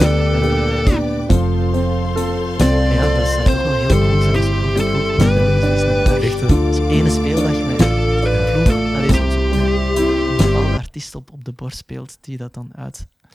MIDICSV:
0, 0, Header, 1, 8, 480
1, 0, Start_track
1, 0, Key_signature, 0, "major"
1, 0, Tempo, 865801
1, 726, Time_signature, 6, 3, 24, 8
1, 5979, End_track
2, 0, Start_track
2, 0, Title_t, "String section"
2, 0, Program_c, 0, 48
2, 0, Note_on_c, 0, 71, 66
2, 0, Note_on_c, 0, 74, 69
2, 0, Note_on_c, 0, 79, 69
2, 0, Note_on_c, 0, 86, 73
2, 702, Note_off_c, 0, 74, 0
2, 704, Note_off_c, 0, 86, 0
2, 710, Note_off_c, 0, 71, 0
2, 711, Note_off_c, 0, 79, 0
2, 722, Note_on_c, 0, 69, 78
2, 725, Note_on_c, 0, 84, 87
2, 726, Note_on_c, 0, 72, 65
2, 727, Note_on_c, 0, 77, 68
2, 2148, Note_off_c, 0, 69, 0
2, 2150, Note_off_c, 0, 77, 0
2, 2152, Note_on_c, 0, 76, 66
2, 2155, Note_on_c, 0, 67, 75
2, 2861, Note_off_c, 0, 84, 0
2, 2862, Note_off_c, 0, 72, 0
2, 2870, Note_off_c, 0, 76, 0
2, 2871, Note_off_c, 0, 67, 0
2, 2879, Note_on_c, 0, 74, 67
2, 2881, Note_on_c, 0, 71, 75
2, 2881, Note_on_c, 0, 86, 80
2, 2884, Note_on_c, 0, 79, 69
2, 3594, Note_off_c, 0, 71, 0
2, 3596, Note_off_c, 0, 79, 0
2, 3606, Note_on_c, 0, 77, 67
2, 3608, Note_on_c, 0, 69, 73
2, 5019, Note_off_c, 0, 74, 0
2, 5020, Note_off_c, 0, 86, 0
2, 5030, Note_off_c, 0, 77, 0
2, 5031, Note_off_c, 0, 69, 0
2, 5046, Note_on_c, 0, 72, 65
2, 5048, Note_on_c, 0, 76, 66
2, 5048, Note_on_c, 0, 84, 78
2, 5050, Note_on_c, 0, 67, 72
2, 5979, Note_off_c, 0, 67, 0
2, 5979, Note_off_c, 0, 72, 0
2, 5979, Note_off_c, 0, 76, 0
2, 5979, Note_off_c, 0, 84, 0
2, 5979, End_track
3, 0, Start_track
3, 0, Title_t, "Lead electric guitar"
3, 0, Program_c, 1, 29
3, 22, Note_on_c, 1, 69, 82
3, 531, Note_off_c, 1, 69, 0
3, 1448, Note_on_c, 1, 74, 107
3, 1929, Note_off_c, 1, 74, 0
3, 1931, Note_on_c, 1, 72, 97
3, 2174, Note_off_c, 1, 72, 0
3, 2176, Note_on_c, 1, 69, 87
3, 2411, Note_off_c, 1, 69, 0
3, 2413, Note_on_c, 1, 67, 86
3, 2632, Note_off_c, 1, 67, 0
3, 2660, Note_on_c, 1, 69, 75
3, 2894, Note_on_c, 1, 71, 80
3, 2898, Note_off_c, 1, 69, 0
3, 3406, Note_off_c, 1, 71, 0
3, 4338, Note_on_c, 1, 69, 92
3, 4577, Note_off_c, 1, 69, 0
3, 4577, Note_on_c, 1, 71, 101
3, 4816, Note_off_c, 1, 71, 0
3, 4821, Note_on_c, 1, 69, 83
3, 5036, Note_off_c, 1, 69, 0
3, 5068, Note_on_c, 1, 67, 79
3, 5979, Note_off_c, 1, 67, 0
3, 5979, End_track
4, 0, Start_track
4, 0, Title_t, "French horn section"
4, 0, Program_c, 2, 60
4, 3354, Note_on_c, 2, 67, 94
4, 3581, Note_off_c, 2, 67, 0
4, 3595, Note_on_c, 2, 65, 105
4, 4198, Note_off_c, 2, 65, 0
4, 5979, End_track
5, 0, Start_track
5, 0, Title_t, "Steel-string acoustic guitar"
5, 0, Program_c, 3, 25
5, 0, Note_on_c, 3, 67, 69
5, 3, Note_on_c, 3, 62, 75
5, 6, Note_on_c, 3, 59, 57
5, 7, Note_on_c, 3, 55, 70
5, 8, Note_on_c, 3, 50, 62
5, 9, Note_on_c, 3, 43, 56
5, 232, Note_off_c, 3, 55, 0
5, 235, Note_off_c, 3, 59, 0
5, 238, Note_on_c, 3, 55, 70
5, 239, Note_off_c, 3, 62, 0
5, 242, Note_on_c, 3, 59, 73
5, 243, Note_off_c, 3, 67, 0
5, 246, Note_on_c, 3, 62, 58
5, 247, Note_off_c, 3, 50, 0
5, 248, Note_off_c, 3, 43, 0
5, 250, Note_on_c, 3, 67, 66
5, 469, Note_off_c, 3, 67, 0
5, 475, Note_off_c, 3, 62, 0
5, 476, Note_on_c, 3, 67, 50
5, 478, Note_off_c, 3, 59, 0
5, 482, Note_off_c, 3, 55, 0
5, 482, Note_on_c, 3, 62, 45
5, 485, Note_on_c, 3, 59, 44
5, 489, Note_on_c, 3, 55, 43
5, 714, Note_off_c, 3, 55, 0
5, 716, Note_off_c, 3, 59, 0
5, 716, Note_on_c, 3, 53, 98
5, 719, Note_off_c, 3, 62, 0
5, 719, Note_on_c, 3, 60, 102
5, 721, Note_off_c, 3, 67, 0
5, 721, Note_on_c, 3, 65, 99
5, 724, Note_on_c, 3, 69, 105
5, 949, Note_off_c, 3, 69, 0
5, 956, Note_on_c, 3, 69, 62
5, 959, Note_off_c, 3, 65, 0
5, 961, Note_off_c, 3, 53, 0
5, 962, Note_off_c, 3, 60, 0
5, 965, Note_on_c, 3, 65, 54
5, 971, Note_on_c, 3, 60, 52
5, 1195, Note_off_c, 3, 60, 0
5, 1196, Note_on_c, 3, 53, 71
5, 1198, Note_off_c, 3, 65, 0
5, 1200, Note_off_c, 3, 69, 0
5, 1201, Note_on_c, 3, 60, 70
5, 1204, Note_on_c, 3, 65, 69
5, 1208, Note_on_c, 3, 69, 79
5, 1426, Note_off_c, 3, 69, 0
5, 1430, Note_off_c, 3, 65, 0
5, 1433, Note_off_c, 3, 60, 0
5, 1433, Note_on_c, 3, 69, 80
5, 1435, Note_off_c, 3, 53, 0
5, 1436, Note_on_c, 3, 65, 77
5, 1439, Note_on_c, 3, 60, 71
5, 1442, Note_on_c, 3, 53, 55
5, 1664, Note_off_c, 3, 53, 0
5, 1668, Note_off_c, 3, 60, 0
5, 1671, Note_on_c, 3, 53, 56
5, 1672, Note_off_c, 3, 65, 0
5, 1675, Note_off_c, 3, 69, 0
5, 1675, Note_on_c, 3, 60, 68
5, 1678, Note_on_c, 3, 65, 62
5, 1682, Note_on_c, 3, 69, 73
5, 1904, Note_off_c, 3, 69, 0
5, 1911, Note_on_c, 3, 69, 45
5, 1913, Note_off_c, 3, 65, 0
5, 1917, Note_off_c, 3, 53, 0
5, 1917, Note_off_c, 3, 60, 0
5, 1920, Note_on_c, 3, 65, 44
5, 1924, Note_on_c, 3, 60, 46
5, 2152, Note_off_c, 3, 60, 0
5, 2153, Note_on_c, 3, 43, 80
5, 2155, Note_on_c, 3, 52, 86
5, 2157, Note_off_c, 3, 69, 0
5, 2158, Note_off_c, 3, 65, 0
5, 2158, Note_on_c, 3, 55, 90
5, 2158, Note_on_c, 3, 60, 94
5, 2160, Note_on_c, 3, 64, 97
5, 2162, Note_on_c, 3, 67, 86
5, 2387, Note_off_c, 3, 67, 0
5, 2393, Note_off_c, 3, 64, 0
5, 2393, Note_on_c, 3, 67, 49
5, 2395, Note_off_c, 3, 60, 0
5, 2398, Note_off_c, 3, 43, 0
5, 2399, Note_off_c, 3, 52, 0
5, 2399, Note_off_c, 3, 55, 0
5, 2399, Note_on_c, 3, 64, 47
5, 2401, Note_on_c, 3, 60, 43
5, 2406, Note_on_c, 3, 55, 44
5, 2628, Note_off_c, 3, 55, 0
5, 2634, Note_off_c, 3, 60, 0
5, 2635, Note_on_c, 3, 55, 53
5, 2638, Note_off_c, 3, 67, 0
5, 2639, Note_off_c, 3, 64, 0
5, 2641, Note_on_c, 3, 60, 61
5, 2646, Note_on_c, 3, 64, 64
5, 2649, Note_on_c, 3, 67, 61
5, 2870, Note_off_c, 3, 67, 0
5, 2875, Note_off_c, 3, 55, 0
5, 2877, Note_off_c, 3, 64, 0
5, 2877, Note_on_c, 3, 67, 74
5, 2878, Note_off_c, 3, 60, 0
5, 2879, Note_on_c, 3, 62, 66
5, 2880, Note_on_c, 3, 59, 66
5, 2882, Note_on_c, 3, 55, 64
5, 2884, Note_on_c, 3, 43, 55
5, 2884, Note_on_c, 3, 50, 55
5, 3109, Note_off_c, 3, 55, 0
5, 3114, Note_off_c, 3, 59, 0
5, 3115, Note_on_c, 3, 55, 58
5, 3119, Note_off_c, 3, 62, 0
5, 3120, Note_off_c, 3, 67, 0
5, 3120, Note_on_c, 3, 59, 63
5, 3123, Note_off_c, 3, 50, 0
5, 3124, Note_off_c, 3, 43, 0
5, 3126, Note_on_c, 3, 62, 59
5, 3128, Note_on_c, 3, 67, 65
5, 3349, Note_off_c, 3, 67, 0
5, 3355, Note_off_c, 3, 62, 0
5, 3356, Note_on_c, 3, 67, 45
5, 3358, Note_off_c, 3, 59, 0
5, 3359, Note_off_c, 3, 55, 0
5, 3362, Note_on_c, 3, 62, 49
5, 3364, Note_on_c, 3, 59, 39
5, 3369, Note_on_c, 3, 55, 41
5, 3591, Note_off_c, 3, 62, 0
5, 3591, Note_on_c, 3, 50, 89
5, 3592, Note_off_c, 3, 55, 0
5, 3594, Note_on_c, 3, 53, 79
5, 3596, Note_off_c, 3, 59, 0
5, 3598, Note_off_c, 3, 67, 0
5, 3598, Note_on_c, 3, 62, 90
5, 3598, Note_on_c, 3, 65, 96
5, 3600, Note_on_c, 3, 69, 109
5, 3829, Note_off_c, 3, 69, 0
5, 3835, Note_off_c, 3, 65, 0
5, 3835, Note_on_c, 3, 69, 64
5, 3837, Note_off_c, 3, 50, 0
5, 3838, Note_off_c, 3, 53, 0
5, 3840, Note_off_c, 3, 62, 0
5, 3841, Note_on_c, 3, 65, 55
5, 3846, Note_on_c, 3, 62, 50
5, 4072, Note_off_c, 3, 62, 0
5, 4072, Note_on_c, 3, 53, 72
5, 4075, Note_off_c, 3, 65, 0
5, 4079, Note_off_c, 3, 69, 0
5, 4079, Note_on_c, 3, 62, 65
5, 4081, Note_on_c, 3, 65, 71
5, 4086, Note_on_c, 3, 69, 80
5, 4310, Note_off_c, 3, 69, 0
5, 4313, Note_off_c, 3, 65, 0
5, 4315, Note_off_c, 3, 62, 0
5, 4316, Note_on_c, 3, 69, 74
5, 4317, Note_off_c, 3, 53, 0
5, 4320, Note_on_c, 3, 65, 69
5, 4322, Note_on_c, 3, 62, 58
5, 4324, Note_on_c, 3, 53, 68
5, 4326, Note_on_c, 3, 50, 64
5, 4548, Note_off_c, 3, 53, 0
5, 4555, Note_off_c, 3, 62, 0
5, 4555, Note_on_c, 3, 53, 57
5, 4558, Note_off_c, 3, 65, 0
5, 4559, Note_off_c, 3, 69, 0
5, 4561, Note_on_c, 3, 62, 61
5, 4564, Note_off_c, 3, 50, 0
5, 4564, Note_on_c, 3, 65, 64
5, 4569, Note_on_c, 3, 69, 72
5, 4791, Note_off_c, 3, 69, 0
5, 4797, Note_off_c, 3, 65, 0
5, 4798, Note_on_c, 3, 69, 53
5, 4799, Note_off_c, 3, 53, 0
5, 4802, Note_off_c, 3, 62, 0
5, 4804, Note_on_c, 3, 65, 47
5, 4811, Note_on_c, 3, 62, 41
5, 5037, Note_on_c, 3, 48, 80
5, 5040, Note_off_c, 3, 69, 0
5, 5041, Note_off_c, 3, 62, 0
5, 5042, Note_on_c, 3, 55, 81
5, 5043, Note_off_c, 3, 65, 0
5, 5044, Note_on_c, 3, 60, 83
5, 5046, Note_on_c, 3, 64, 88
5, 5047, Note_on_c, 3, 67, 94
5, 5271, Note_off_c, 3, 67, 0
5, 5278, Note_off_c, 3, 64, 0
5, 5278, Note_on_c, 3, 67, 57
5, 5280, Note_off_c, 3, 48, 0
5, 5282, Note_off_c, 3, 55, 0
5, 5283, Note_off_c, 3, 60, 0
5, 5285, Note_on_c, 3, 64, 47
5, 5291, Note_on_c, 3, 60, 48
5, 5518, Note_off_c, 3, 60, 0
5, 5518, Note_on_c, 3, 55, 60
5, 5520, Note_off_c, 3, 67, 0
5, 5521, Note_off_c, 3, 64, 0
5, 5525, Note_on_c, 3, 60, 66
5, 5527, Note_on_c, 3, 64, 64
5, 5532, Note_on_c, 3, 67, 62
5, 5752, Note_off_c, 3, 67, 0
5, 5756, Note_off_c, 3, 64, 0
5, 5758, Note_off_c, 3, 60, 0
5, 5758, Note_on_c, 3, 67, 78
5, 5760, Note_off_c, 3, 55, 0
5, 5763, Note_on_c, 3, 64, 84
5, 5765, Note_on_c, 3, 60, 84
5, 5767, Note_on_c, 3, 55, 66
5, 5768, Note_on_c, 3, 48, 67
5, 5979, Note_off_c, 3, 48, 0
5, 5979, Note_off_c, 3, 55, 0
5, 5979, Note_off_c, 3, 60, 0
5, 5979, Note_off_c, 3, 64, 0
5, 5979, Note_off_c, 3, 67, 0
5, 5979, End_track
6, 0, Start_track
6, 0, Title_t, "Grand piano"
6, 0, Program_c, 4, 0
6, 0, Control_c, 4, 64, 127
6, 0, Note_on_c, 4, 55, 64
6, 0, Note_on_c, 4, 62, 60
6, 0, Note_on_c, 4, 67, 53
6, 225, Note_off_c, 4, 67, 0
6, 233, Note_on_c, 4, 67, 57
6, 470, Note_off_c, 4, 62, 0
6, 478, Note_on_c, 4, 62, 53
6, 704, Note_off_c, 4, 55, 0
6, 704, Note_off_c, 4, 67, 0
6, 714, Note_off_c, 4, 62, 0
6, 717, Note_on_c, 4, 53, 66
6, 733, Control_c, 4, 64, 0
6, 841, Control_c, 4, 64, 127
6, 962, Note_on_c, 4, 60, 54
6, 1195, Note_on_c, 4, 69, 59
6, 1430, Note_off_c, 4, 60, 0
6, 1439, Note_on_c, 4, 60, 61
6, 1665, Note_off_c, 4, 69, 0
6, 1673, Note_on_c, 4, 69, 57
6, 1907, Note_off_c, 4, 60, 0
6, 1916, Note_on_c, 4, 60, 53
6, 2137, Note_off_c, 4, 53, 0
6, 2144, Note_off_c, 4, 69, 0
6, 2152, Note_off_c, 4, 60, 0
6, 2160, Note_on_c, 4, 55, 62
6, 2172, Control_c, 4, 64, 0
6, 2257, Control_c, 4, 64, 127
6, 2399, Note_on_c, 4, 64, 47
6, 2629, Note_off_c, 4, 55, 0
6, 2638, Note_on_c, 4, 55, 53
6, 2866, Note_off_c, 4, 64, 0
6, 2872, Note_off_c, 4, 55, 0
6, 2881, Note_on_c, 4, 55, 66
6, 2891, Control_c, 4, 64, 0
6, 2976, Control_c, 4, 64, 127
6, 3121, Note_on_c, 4, 62, 58
6, 3362, Note_on_c, 4, 67, 51
6, 3580, Note_off_c, 4, 55, 0
6, 3587, Note_off_c, 4, 62, 0
6, 3595, Note_off_c, 4, 67, 0
6, 3608, Note_on_c, 4, 50, 60
6, 3609, Control_c, 4, 64, 0
6, 3722, Control_c, 4, 64, 127
6, 3848, Note_on_c, 4, 57, 50
6, 4086, Note_on_c, 4, 62, 54
6, 4322, Note_on_c, 4, 65, 63
6, 4552, Note_off_c, 4, 62, 0
6, 4560, Note_on_c, 4, 62, 54
6, 4783, Note_off_c, 4, 57, 0
6, 4805, Note_on_c, 4, 57, 51
6, 5021, Note_off_c, 4, 65, 0
6, 5023, Note_off_c, 4, 50, 0
6, 5027, Note_off_c, 4, 62, 0
6, 5037, Note_off_c, 4, 57, 0
6, 5039, Note_on_c, 4, 48, 61
6, 5050, Control_c, 4, 64, 0
6, 5137, Control_c, 4, 64, 127
6, 5278, Note_on_c, 4, 55, 54
6, 5525, Note_on_c, 4, 64, 59
6, 5758, Note_off_c, 4, 55, 0
6, 5766, Note_on_c, 4, 55, 64
6, 5979, Note_off_c, 4, 48, 0
6, 5979, Note_off_c, 4, 55, 0
6, 5979, Note_off_c, 4, 64, 0
6, 5979, End_track
7, 0, Start_track
7, 0, Title_t, "Fingered electric bass"
7, 0, Program_c, 5, 33
7, 0, Note_on_c, 5, 38, 92
7, 699, Note_off_c, 5, 38, 0
7, 720, Note_on_c, 5, 29, 99
7, 1419, Note_off_c, 5, 29, 0
7, 1439, Note_on_c, 5, 36, 96
7, 2139, Note_off_c, 5, 36, 0
7, 2158, Note_on_c, 5, 31, 111
7, 2858, Note_off_c, 5, 31, 0
7, 2874, Note_on_c, 5, 31, 98
7, 3576, Note_off_c, 5, 31, 0
7, 3601, Note_on_c, 5, 38, 90
7, 4299, Note_off_c, 5, 38, 0
7, 4320, Note_on_c, 5, 33, 94
7, 5019, Note_off_c, 5, 33, 0
7, 5039, Note_on_c, 5, 36, 106
7, 5739, Note_off_c, 5, 36, 0
7, 5759, Note_on_c, 5, 31, 93
7, 5979, Note_off_c, 5, 31, 0
7, 5979, End_track
8, 0, Start_track
8, 0, Title_t, "Drums"
8, 1, Note_on_c, 9, 42, 90
8, 8, Note_on_c, 9, 38, 106
8, 56, Note_off_c, 9, 42, 0
8, 63, Note_off_c, 9, 38, 0
8, 241, Note_on_c, 9, 42, 42
8, 297, Note_off_c, 9, 42, 0
8, 481, Note_on_c, 9, 36, 90
8, 484, Note_on_c, 9, 42, 71
8, 536, Note_off_c, 9, 36, 0
8, 539, Note_off_c, 9, 42, 0
8, 721, Note_on_c, 9, 36, 96
8, 724, Note_on_c, 9, 42, 84
8, 776, Note_off_c, 9, 36, 0
8, 779, Note_off_c, 9, 42, 0
8, 966, Note_on_c, 9, 42, 48
8, 1022, Note_off_c, 9, 42, 0
8, 1205, Note_on_c, 9, 42, 64
8, 1261, Note_off_c, 9, 42, 0
8, 1439, Note_on_c, 9, 42, 85
8, 1446, Note_on_c, 9, 38, 97
8, 1494, Note_off_c, 9, 42, 0
8, 1501, Note_off_c, 9, 38, 0
8, 1679, Note_on_c, 9, 42, 41
8, 1734, Note_off_c, 9, 42, 0
8, 1919, Note_on_c, 9, 36, 91
8, 1924, Note_on_c, 9, 42, 71
8, 1975, Note_off_c, 9, 36, 0
8, 1979, Note_off_c, 9, 42, 0
8, 2160, Note_on_c, 9, 36, 94
8, 2163, Note_on_c, 9, 42, 89
8, 2216, Note_off_c, 9, 36, 0
8, 2218, Note_off_c, 9, 42, 0
8, 2408, Note_on_c, 9, 42, 47
8, 2464, Note_off_c, 9, 42, 0
8, 2646, Note_on_c, 9, 42, 68
8, 2702, Note_off_c, 9, 42, 0
8, 2881, Note_on_c, 9, 42, 76
8, 2888, Note_on_c, 9, 38, 99
8, 2936, Note_off_c, 9, 42, 0
8, 2944, Note_off_c, 9, 38, 0
8, 3121, Note_on_c, 9, 42, 40
8, 3176, Note_off_c, 9, 42, 0
8, 3360, Note_on_c, 9, 36, 86
8, 3363, Note_on_c, 9, 42, 69
8, 3415, Note_off_c, 9, 36, 0
8, 3418, Note_off_c, 9, 42, 0
8, 3600, Note_on_c, 9, 36, 93
8, 3600, Note_on_c, 9, 42, 79
8, 3655, Note_off_c, 9, 36, 0
8, 3656, Note_off_c, 9, 42, 0
8, 3842, Note_on_c, 9, 42, 46
8, 3898, Note_off_c, 9, 42, 0
8, 4085, Note_on_c, 9, 42, 71
8, 4140, Note_off_c, 9, 42, 0
8, 4319, Note_on_c, 9, 42, 81
8, 4327, Note_on_c, 9, 38, 99
8, 4375, Note_off_c, 9, 42, 0
8, 4382, Note_off_c, 9, 38, 0
8, 4559, Note_on_c, 9, 42, 42
8, 4615, Note_off_c, 9, 42, 0
8, 4801, Note_on_c, 9, 36, 82
8, 4803, Note_on_c, 9, 42, 67
8, 4856, Note_off_c, 9, 36, 0
8, 4858, Note_off_c, 9, 42, 0
8, 5040, Note_on_c, 9, 42, 86
8, 5041, Note_on_c, 9, 36, 94
8, 5096, Note_off_c, 9, 36, 0
8, 5096, Note_off_c, 9, 42, 0
8, 5284, Note_on_c, 9, 42, 51
8, 5339, Note_off_c, 9, 42, 0
8, 5523, Note_on_c, 9, 42, 65
8, 5579, Note_off_c, 9, 42, 0
8, 5760, Note_on_c, 9, 42, 85
8, 5767, Note_on_c, 9, 38, 91
8, 5815, Note_off_c, 9, 42, 0
8, 5822, Note_off_c, 9, 38, 0
8, 5979, End_track
0, 0, End_of_file